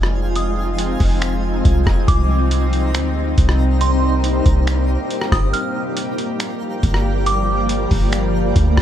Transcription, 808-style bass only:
Already playing: F1
1.00 F1
1.65 C2
1.87 F1
2.08 C2
2.94 D2
3.38 C2
4.46 C2
5.32 G1
6.83 G1
7.91 G1
8.56 D2
8.77 G1

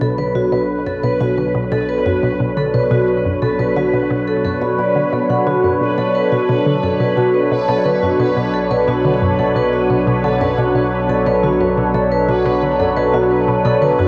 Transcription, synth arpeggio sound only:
0.01 B2
0.18 D3
0.35 B2
0.52 B2
0.86 F#2
1.04 B2
1.21 B2
1.38 D3
1.55 B2
1.72 B2
2.06 F#2
2.23 B2
2.40 B2
2.57 D3
2.74 B2
2.91 B2
3.25 F#2
3.42 B2
3.59 B2
3.76 D3
3.93 B2
4.10 B2
4.45 F#2
4.62 B2
4.79 B2
4.96 D3
5.13 B2
5.30 B2
5.47 D3
5.64 F#2
5.81 B2
5.98 B2
6.32 B2
6.49 B2
6.66 D3
6.83 F#2
7.00 B2
7.17 B2
7.52 B2
7.69 B2
7.86 D3
8.03 F#2
8.19 B2
8.37 B2
8.71 B2
8.88 B2
9.05 D3
9.22 F#2
9.39 B2
9.56 B2
9.90 B2
10.07 B2
10.24 D3
10.41 F#2
10.58 B2
10.75 B2
11.09 B2
11.26 B2
11.43 D3
11.60 F#2
11.77 B2
11.94 B2
12.29 B2
12.46 B2
12.63 D3
12.80 F#2
12.97 B2
13.14 B2
13.48 B2
13.65 B2
13.82 D3
13.99 F#2

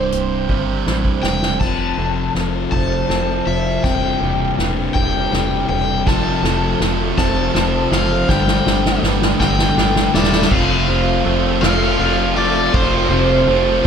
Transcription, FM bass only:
Already playing: C1
0.13 C1
0.49 G1
0.87 A1
1.24 E1
1.61 F1
1.98 F1
2.35 F1
2.73 F1
3.09 F1
3.47 F1
3.84 E1
4.21 E1
4.58 E1
4.96 E1
5.33 E1
5.69 E1
6.07 F1
6.43 F1
6.80 F1
7.18 F1
7.55 F1
7.92 F#1
8.29 G1
8.67 G1
9.03 G1
9.41 G1
9.77 G1
10.15 E1
10.51 F1
10.88 F1
11.25 F1
11.62 F1
11.99 F1
12.74 F1
13.10 F1
13.47 F1

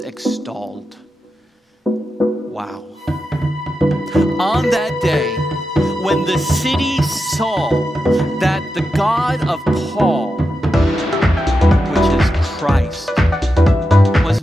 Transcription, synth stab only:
Already playing: A3 C4 D#4 F#4 B4
0.25 A3 C4 D#4 F#4 B4
1.86 A3 C4 D#4 F#4 B4
2.20 A3 C4 D#4 F#4 B4
3.81 G3 D4 E4 F#4 B4
4.15 G3 D4 E4 F#4 B4
5.76 G3 D4 E4 F#4 B4
6.10 G3 D4 E4 F#4 B4
7.71 A3 C4 D#4 F#4 B4
8.05 A3 C4 D#4 F#4 B4
9.66 A3 C4 D#4 F#4 B4
10.00 A3 C4 D#4 F#4 B4
10.74 G3 D4 E4 G4 B4
11.61 G3 D4 E4 F#4 B4
11.96 G3 D4 E4 F#4 B4
13.56 G3 D4 E4 F#4 B4
13.91 G3 D4 E4 G4 B4

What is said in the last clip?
extolled. Wow. On that day, when the city saw that the God of Paul, which is Christ, was